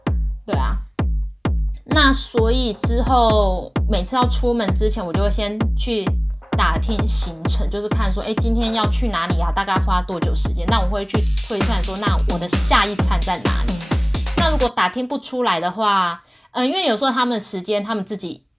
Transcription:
0.07 kick loud
0.30 closed hi-hat medium
0.53 kick loud
0.76 closed hi-hat medium
0.99 kick loud
1.22 closed hi-hat medium
1.45 kick loud
1.68 closed hi-hat medium
1.91 kick loud
2.15 closed hi-hat medium
2.37 kick loud
2.60 closed hi-hat medium
2.73 snare soft
2.84 kick loud
3.07 kick medium
3.30 kick loud
3.42 snare soft
3.53 closed hi-hat medium
3.76 kick loud
3.99 closed hi-hat medium
4.22 kick loud
4.45 closed hi-hat medium
4.68 kick loud
4.91 closed hi-hat medium
5.14 kick loud
5.37 closed hi-hat medium
5.61 kick loud
5.84 closed hi-hat medium
6.07 kick loud
6.30 closed hi-hat medium
6.42 snare soft
6.52 kick loud
6.52 snare loud
6.76 kick medium
6.88 snare loud
6.88 closed hi-hat medium
6.99 kick loud
7.11 closed hi-hat medium
7.22 snare medium
7.22 closed hi-hat medium
7.45 kick loud
7.68 closed hi-hat medium
7.91 kick loud
8.15 closed hi-hat medium
8.38 kick loud
8.61 snare medium
8.61 closed hi-hat medium
8.66 snare medium
8.66 closed hi-hat medium
8.73 snare medium
8.73 closed hi-hat medium
8.78 snare medium
8.78 closed hi-hat medium
8.84 kick loud
9.07 closed hi-hat medium
9.30 kick loud
9.53 closed hi-hat medium
9.76 kick loud
9.99 closed hi-hat medium
10.11 snare medium
10.22 kick loud
10.45 kick medium
10.45 closed hi-hat medium
10.68 kick loud
10.80 snare soft
10.91 closed hi-hat medium
11.14 kick loud
11.14 closed hi-hat medium
11.14 crash loud
11.14 tambourine soft
11.27 closed hi-hat medium
11.37 closed hi-hat medium
11.37 open hi-hat loud
11.37 ride medium
11.37 tambourine medium
11.50 closed hi-hat medium
11.50 tambourine soft
11.61 kick loud
11.61 snare loud
11.61 closed hi-hat medium
11.61 mid tom medium
11.61 tambourine soft
11.72 closed hi-hat soft
11.72 closed hi-hat medium
11.84 closed hi-hat medium
11.84 open hi-hat medium
11.84 ride medium
11.84 tambourine medium
11.96 closed hi-hat medium
11.96 tambourine soft
12.06 kick loud
12.06 closed hi-hat loud
12.06 closed hi-hat medium
12.06 tambourine soft
12.19 closed hi-hat medium
12.29 closed hi-hat medium
12.29 open hi-hat loud
12.29 mid tom medium
12.29 ride medium
12.29 tambourine medium
12.42 closed hi-hat medium
12.42 tambourine soft
12.53 kick loud
12.53 snare loud
12.53 closed hi-hat medium
12.53 tambourine soft
12.65 closed hi-hat medium
12.76 closed hi-hat medium
12.76 open hi-hat medium
12.76 ride medium
12.76 tambourine medium
12.88 closed hi-hat medium
12.88 tambourine soft
12.99 kick loud
12.99 closed hi-hat loud
12.99 closed hi-hat medium
12.99 mid tom medium
12.99 tambourine soft
13.11 closed hi-hat medium
13.22 closed hi-hat medium
13.22 open hi-hat loud
13.22 ride medium
13.22 tambourine medium
13.34 closed hi-hat medium
13.34 tambourine soft
13.45 kick loud
13.45 snare loud
13.45 closed hi-hat loud
13.45 closed hi-hat medium
13.45 tambourine soft
13.57 closed hi-hat medium
13.68 closed hi-hat medium
13.68 open hi-hat loud
13.68 mid tom medium
13.68 ride medium
13.68 tambourine medium
13.81 snare soft
13.81 closed hi-hat medium
13.81 tambourine soft
13.91 kick loud
13.91 snare loud
13.91 snare soft
13.91 closed hi-hat medium
13.91 tambourine soft
14.04 closed hi-hat medium
14.14 kick medium
14.14 closed hi-hat medium
14.14 open hi-hat loud
14.14 ride medium
14.14 tambourine medium
14.26 snare loud
14.26 closed hi-hat medium
14.26 tambourine soft
14.37 kick loud
14.37 snare loud
14.37 closed hi-hat medium
14.37 mid tom medium
14.37 tambourine soft
14.49 closed hi-hat medium
14.60 snare loud
14.60 closed hi-hat medium
14.60 open hi-hat medium
14.60 ride medium
14.60 tambourine medium

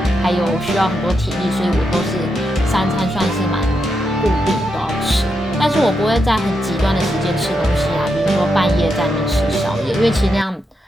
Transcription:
0.04 0.44 C2 medium
0.04 0.45 C3 medium
0.04 0.46 G3 medium
0.04 0.46 C4 loud
0.04 0.47 F4 medium
0.04 kick loud
0.04 ride medium
0.46 0.67 D1 medium
0.46 0.64 D2 medium
0.46 0.65 A2 medium
0.46 0.82 F4 medium
0.46 ride medium
0.67 1.08 D1 medium
0.67 1.08 D2 medium
0.67 1.09 A2 medium
0.67 1.09 D3 loud
0.67 snare loud
0.67 ride medium
1.10 1.30 D1 medium
1.10 1.27 D2 medium
1.10 1.27 A2 medium
1.10 kick medium
1.10 ride medium
1.31 1.72 C2 medium
1.31 1.72 C3 medium
1.31 1.72 G3 medium
1.31 1.72 C4 medium
1.31 ride medium
1.72 2.32 D1 medium
1.72 2.35 D2 medium
1.72 2.35 A2 medium
1.72 2.35 D3 medium
1.72 kick medium
1.72 ride medium
1.93 snare loud
1.93 ride medium
2.35 2.57 C2 medium
2.35 2.57 C3 medium
2.35 2.57 G3 medium
2.35 2.58 C4 medium
2.35 ride medium
2.55 2.97 D1 medium
2.55 2.98 D2 medium
2.55 2.98 A2 medium
2.55 2.99 D3 loud
2.55 kick loud
2.55 ride medium
2.60 2.78 F5 medium
2.80 3.20 F5 medium
2.98 3.19 D1 medium
2.98 3.16 D2 medium
2.98 3.17 A2 medium
2.98 ride medium
3.20 3.80 G1 medium
3.20 3.83 G2 medium
3.20 3.84 D3 medium
3.20 3.84 G3 medium
3.20 4.03 C5 medium
3.20 snare loud
3.20 ride medium
3.62 kick medium
3.62 ride medium
3.83 4.23 D1 loud
3.83 4.25 D2 medium
3.83 4.25 A2 medium
3.83 4.25 D3 medium
3.83 ride medium
4.06 4.67 A4 medium
4.26 4.46 G1 medium
4.26 4.47 G2 medium
4.26 4.47 D3 medium
4.26 4.47 G3 medium
4.26 kick medium
4.26 ride medium
4.46 4.87 D1 medium
4.46 4.81 D2 medium
4.46 4.81 A2 medium
4.46 snare loud
4.46 ride medium
4.68 5.09 G4 medium
4.89 5.09 D1 medium
4.89 5.10 D2 medium
4.89 5.10 A2 medium
4.89 5.10 D3 medium
4.89 ride medium
5.10 5.50 C2 medium
5.10 5.51 C3 medium
5.10 5.52 G3 loud
5.10 5.52 C4 loud
5.10 5.52 F4 medium
5.10 kick loud
5.10 ride medium
5.52 5.72 D1 medium
5.52 5.70 D2 medium
5.52 5.70 A2 medium
5.52 5.88 D4 medium
5.52 ride medium
5.73 6.13 D1 medium
5.73 6.14 D2 medium
5.73 6.14 A2 medium
5.73 6.15 D3 medium
5.73 snare loud
5.73 ride medium
6.16 6.36 D1 medium
6.16 6.33 D2 medium
6.16 6.33 A2 medium
6.16 kick medium
6.16 ride medium
6.36 6.76 C2 loud
6.36 6.78 C3 medium
6.36 6.78 G3 medium
6.36 6.78 C4 medium
6.36 ride medium
6.79 7.38 D1 medium
6.79 7.41 D2 medium
6.79 7.41 A2 medium
6.79 7.41 D3 medium
6.79 7.00 C5 medium
6.79 7.00 F5 loud
6.79 kick medium
6.79 ride medium
7.00 7.20 C5 medium
7.00 7.21 F5 medium
7.00 snare loud
7.00 ride medium
7.22 7.41 C5 medium
7.22 7.42 F5 medium
7.22 snare soft
7.42 7.62 C2 medium
7.42 7.63 C3 medium
7.42 7.63 G3 medium
7.42 7.64 C4 medium
7.42 7.62 A4 medium
7.42 7.64 D5 medium
7.42 ride medium
7.64 8.03 D1 medium
7.64 8.04 D2 medium
7.64 8.05 A2 loud
7.64 8.05 D3 loud
7.64 7.84 A4 medium
7.64 7.85 D5 medium
7.64 kick loud
7.64 ride medium
7.86 8.05 A4 medium
7.86 8.06 D5 medium
8.05 8.25 D1 medium
8.05 8.23 D2 medium
8.05 8.23 A2 medium
8.05 9.92 D5 medium
8.05 ride medium
8.26 8.85 G1 medium
8.26 8.89 G2 medium
8.26 8.89 D3 medium
8.26 8.89 G3 medium
8.26 snare loud
8.26 ride medium
8.69 kick medium
8.69 ride medium
8.89 9.29 D1 loud
8.89 9.30 D2 medium
8.89 9.30 A2 medium
8.89 9.30 D3 medium
8.89 ride medium
9.31 9.52 G1 medium
9.31 9.52 G2 medium
9.31 9.52 D3 medium
9.31 9.53 G3 medium
9.31 kick medium
9.31 ride medium
9.53 9.92 D1 medium
9.53 9.86 D2 medium
9.53 9.86 A2 medium
9.53 snare loud
9.53 ride medium
9.74 snare soft
9.93 10.15 D1 medium
9.93 10.15 D2 medium
9.93 10.15 A2 medium
9.93 10.15 D3 loud
9.93 ride medium
10.15 10.41 C2 medium
10.15 10.41 C3 medium
10.15 10.41 G3 loud
10.15 10.41 C4 loud
10.15 kick loud
10.15 ride medium

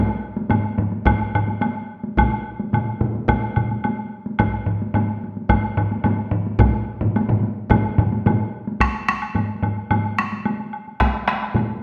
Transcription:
0.37 taiko high medium
0.50 taiko low-mid loud
0.50 taiko high medium
0.50 high woodblock soft
0.78 taiko low-mid medium
0.78 taiko high medium
0.92 taiko high medium
1.05 taiko medium
1.05 taiko low-mid loud
1.05 taiko high medium
1.05 high woodblock medium
1.35 taiko low-mid medium
1.35 high woodblock soft
1.48 taiko high soft
1.61 taiko high medium
1.61 high woodblock soft
2.04 taiko high soft
2.17 taiko medium
2.17 taiko mid loud
2.17 taiko high medium
2.17 high woodblock medium
2.60 taiko high medium
2.73 taiko mid medium
2.73 taiko high medium
2.73 high woodblock soft
3.01 taiko mid medium
3.01 taiko high soft
3.15 taiko high soft
3.28 taiko loud
3.28 taiko mid medium
3.28 taiko high medium
3.28 high woodblock medium
3.56 taiko mid medium
3.56 high woodblock soft
3.71 taiko high soft
3.84 taiko high medium
3.84 high woodblock soft
4.26 taiko high soft
4.39 taiko medium
4.39 taiko low-mid medium
4.39 taiko high medium
4.39 high woodblock medium
4.66 taiko low-mid medium
4.82 taiko high soft
4.94 taiko low-mid medium
4.94 taiko high medium
4.94 high woodblock soft
5.24 taiko high soft
5.37 taiko high soft
5.49 taiko medium
5.49 taiko low-mid medium
5.49 taiko high medium
5.49 high woodblock medium
5.77 taiko low-mid loud
5.77 high woodblock soft
5.91 taiko high medium
6.04 taiko low-mid medium
6.04 taiko high medium
6.04 high woodblock soft
6.31 taiko low-mid loud
6.47 taiko high medium
6.59 taiko loud
6.59 taiko low-mid medium
6.59 taiko mid medium
6.59 taiko high medium
6.59 high woodblock soft
7.01 taiko low-mid loud
7.01 taiko mid medium
7.01 taiko high medium
7.16 taiko high medium
7.16 high woodblock soft
7.29 taiko low-mid medium
7.29 taiko mid medium
7.43 taiko high medium
7.70 taiko loud
7.70 taiko low-mid medium
7.70 taiko mid medium
7.70 taiko high medium
7.70 high woodblock soft
7.98 taiko low-mid loud
7.98 taiko mid medium
7.98 high woodblock soft
8.12 taiko high medium
8.26 taiko low-mid medium
8.26 taiko mid medium
8.26 taiko high medium
8.26 high woodblock soft
8.67 taiko high medium
8.80 taiko rim medium
8.80 taiko medium
8.80 taiko high medium
8.80 high woodblock soft
8.95 taiko high soft
9.09 taiko rim medium
9.09 taiko high soft
9.22 taiko high soft
9.22 high woodblock soft
9.35 taiko low-mid medium
9.35 taiko high medium
9.35 high woodblock soft
9.50 taiko high soft
9.63 taiko low-mid medium
9.63 taiko high soft
9.63 high woodblock soft
9.77 taiko high soft
9.91 taiko low-mid medium
9.91 taiko high medium
9.91 high woodblock soft
10.06 taiko high soft
10.19 taiko rim medium
10.19 taiko high soft
10.32 taiko high soft
10.45 taiko high medium
10.45 high woodblock soft
10.60 taiko high soft
10.73 high woodblock soft
10.88 taiko high soft
11.00 taiko rim medium
11.00 taiko medium
11.00 taiko high medium
11.00 high woodblock soft
11.15 taiko high soft
11.28 taiko rim medium
11.28 taiko high soft
11.42 taiko high soft
11.42 high woodblock soft
11.54 taiko mid medium
11.54 taiko high medium
11.54 high woodblock soft
11.69 taiko high soft

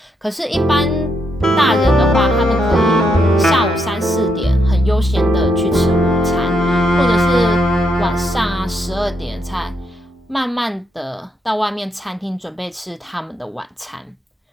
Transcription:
0.54 1.37 F1 medium
0.54 0.80 F3 medium
0.54 0.80 A3 medium
0.54 0.80 E4 medium
0.54 0.80 G4 medium
1.40 1.81 G2 medium
1.40 1.66 F3 soft
1.40 1.67 A3 soft
1.40 1.67 E4 soft
1.40 1.71 E4 medium
1.40 1.67 G4 medium
1.70 1.89 C4 medium
1.84 2.67 C2 medium
1.84 2.10 E3 medium
1.84 2.10 A#3 medium
1.84 2.10 C4 medium
1.84 2.14 D4 medium
1.84 2.11 G4 medium
2.15 2.33 C4 medium
2.31 2.60 A#3 medium
2.59 2.76 G#3 medium
2.71 3.11 E2 medium
2.71 2.96 E3 medium
2.71 2.96 A#3 medium
2.71 2.97 C4 medium
2.71 2.97 G4 medium
2.75 3.03 A3 medium
3.01 3.18 G#3 medium
3.14 4.24 F2 medium
3.14 3.40 F3 medium
3.14 3.43 G3 medium
3.14 3.40 A3 medium
3.14 3.40 E4 medium
3.14 3.41 G4 medium
3.44 3.52 E3 medium
4.01 4.26 F3 medium
4.01 4.26 A3 medium
4.01 4.27 E4 medium
4.01 4.27 A4 medium
4.28 muted upright bass stroke soft
4.43 5.40 C2 medium
5.15 5.70 F3 medium
5.15 5.70 A3 medium
5.15 5.71 E4 medium
5.15 5.71 G4 medium
5.44 5.57 F2 medium
5.58 5.72 F#2 medium
5.71 9.77 F1 medium
5.71 9.81 F2 medium
5.71 9.81 F3 medium
5.71 9.08 F3 medium
5.71 9.82 A3 medium
5.71 9.82 E4 medium
5.71 9.82 G4 medium

